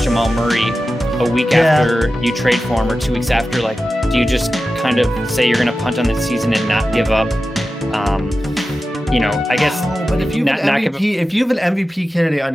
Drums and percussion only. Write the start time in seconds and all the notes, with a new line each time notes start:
0.00 kick, closed hi-hat, crash
0.25 kick, closed hi-hat
0.38 closed hi-hat
0.50 snare, closed hi-hat
0.75 closed hi-hat
0.88 closed hi-hat
1.00 kick, closed hi-hat
1.26 closed hi-hat
1.38 closed hi-hat
1.51 snare, closed hi-hat
1.76 closed hi-hat
1.89 closed hi-hat
2.01 kick, closed hi-hat
2.26 closed hi-hat
2.39 closed hi-hat
2.52 snare, closed hi-hat
2.77 kick, closed hi-hat
2.90 closed hi-hat
3.02 kick, closed hi-hat
3.27 kick, closed hi-hat
3.40 closed hi-hat
3.53 snare, closed hi-hat
3.78 closed hi-hat
3.90 closed hi-hat
4.03 kick, closed hi-hat
4.28 kick, closed hi-hat
4.41 closed hi-hat
4.53 snare, closed hi-hat
4.78 closed hi-hat
4.91 closed hi-hat
5.04 kick, closed hi-hat
5.29 closed hi-hat
5.42 closed hi-hat
5.54 snare, closed hi-hat
5.79 closed hi-hat
5.92 closed hi-hat
6.05 kick, closed hi-hat
6.30 closed hi-hat
6.43 closed hi-hat
6.55 snare, closed hi-hat
6.80 kick, closed hi-hat
6.93 closed hi-hat
7.05 kick, closed hi-hat
7.31 kick, closed hi-hat
7.43 closed hi-hat
7.56 snare, closed hi-hat
7.81 closed hi-hat
7.94 closed hi-hat
8.06 kick, closed hi-hat
8.31 kick, closed hi-hat
8.44 closed hi-hat
8.57 snare, closed hi-hat
8.82 closed hi-hat
8.95 closed hi-hat
9.07 kick, closed hi-hat
9.32 closed hi-hat
9.45 closed hi-hat
9.58 snare, closed hi-hat
9.83 closed hi-hat
9.96 closed hi-hat
10.08 kick, closed hi-hat
10.33 closed hi-hat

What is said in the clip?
Jamal Murray a week Yeah. after you trade for him or two weeks after, like, do you just kind of say you're going to punt on the season and not give up? Um, you know, I guess. Oh, but if you have not- give MVP, if you have an MVP candidate on